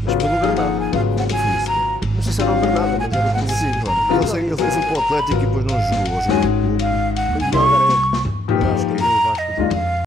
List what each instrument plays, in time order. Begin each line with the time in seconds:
Already playing: upright bass G#1
0.07 grand piano C#3 F#3 B3 F4
0.20 flute F5, hi-hat pedal, ride
0.42 grand piano F3 A#3 D#4 G#4, ride
0.56 flute F#5, ride
0.80 flute G#5
0.91 upright bass G#1, grand piano C#3 F#3 B3 F4, flute F5, ride
1.16 flute F#5, snare
1.29 flute G#5, hi-hat pedal, ride
1.66 flute A#5, ride
2.02 upright bass G#1, ride
2.26 snare
2.39 grand piano D3 G3 C4 F4, flute F5, hi-hat pedal, ride
2.62 grand piano D#3 G#3 C#4 F#4, ride
2.76 flute F#5, ride
3.00 flute G#5
3.12 upright bass G#1, flute F5, ride
3.25 snare
3.34 flute F#5, snare
3.48 flute G#5, hi-hat pedal, ride
3.73 ride
3.85 upright bass G1, flute A#5, ride
4.09 grand piano C#3 F#3 B3 F4
4.22 upright bass G#1, ride
4.58 grand piano F#3 B3 F4 A#4, flute G#5, hi-hat pedal, ride
4.82 ride
4.95 flute A#5, ride
5.19 flute B5
5.31 upright bass G#1, grand piano F#3 B3 F4 A#4, ride
5.69 flute F5, hi-hat pedal, ride
5.92 snare, ride
6.05 flute F#5, ride
6.28 upright bass D#2, grand piano D#3 G#3 C#4 F#4, flute G#5, snare
6.41 upright bass G#1, grand piano D#3 G#3 C#4 F#4, ride
6.79 flute F5, hi-hat pedal, ride
7.16 flute F#5, ride
7.28 upright bass D#2
7.40 upright bass G2, flute G#5, ride
7.52 upright bass C2, grand piano G3 A#3 C#4 E4, flute C#6, ride
7.89 snare, hi-hat pedal
8.13 snare
8.25 upright bass E2, floor tom
8.48 grand piano F3 A#3 D#4 G4, floor tom
8.61 upright bass F2, kick, crash
8.98 flute A#5, hi-hat pedal, ride
9.35 flute D#5, ride
9.57 upright bass D#2, grand piano D#3 G#3 D4 F4
9.70 upright bass F2, flute F5, ride